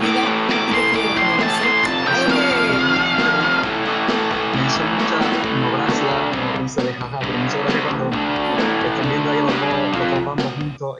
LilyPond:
<<
  \new Staff \with { instrumentName = "Lead electric guitar" } { \time 4/4 \key a \minor \tempo 4 = 134 d'''8 r8 d'''8 c'''8 d'''8 c'''8 a''8 c'''8 | a''8 g''8 f''2. | r1 | r1 |
r1 | r1 | }
  \new Staff \with { instrumentName = "Overdriven electric guitar" } { \clef bass \time 4/4 \key a \minor <a, e a>8 <a, e a>8 <a, e a>8 <a, e a>8 <a, e a>8 <a, e a>8 <a, e a>8 <a, e a>8 | <f, c f>8 <f, c f>8 <f, c f>8 <f, c f>8 <f, c f>8 <f, c f>8 <f, c f>8 <f, c f>8 | <a, e a>8 <a, e a>8 <a, e a>8 <a, e a>8 <a, e a>8 <a, e a>8 <a, e a>8 <a, e a>8 | <a, e a>4 <d a d'>4 <c g c'>8 r4. |
<g, d g>4 <c g c'>8 <a, e>8 <d a d'>4 <a, e a>4 | <d a d'>4 <g d' g'>4 <f c' f'>8 r4. | }
  \new DrumStaff \with { instrumentName = "Drums" } \drummode { \time 4/4 cymc8 cymc8 <cymc sn>8 <cymc bd>8 <cymc bd>8 <cymc bd>8 <cymc sn>8 cymc8 | <cymc bd>8 cymc8 <cymc sn>8 <cymc bd>8 <cymc bd>8 <cymc bd>8 <cymc sn>8 cymc8 | <cymc bd>8 cymc8 <cymc sn>8 <cymc bd>8 <cymc bd>8 <cymc bd>8 sn8 sn16 sn16 | <cymc bd>4 <cymc sn>8 bd8 <cymc bd>8 bd8 <cymc sn>8 bd8 |
<cymc bd>4 <cymc sn>8 bd8 <cymc bd>8 bd8 <cymc sn>8 bd8 | <cymc bd>4 <cymc sn>8 bd8 <cymc bd>8 bd8 <cymc sn>8 bd8 | }
>>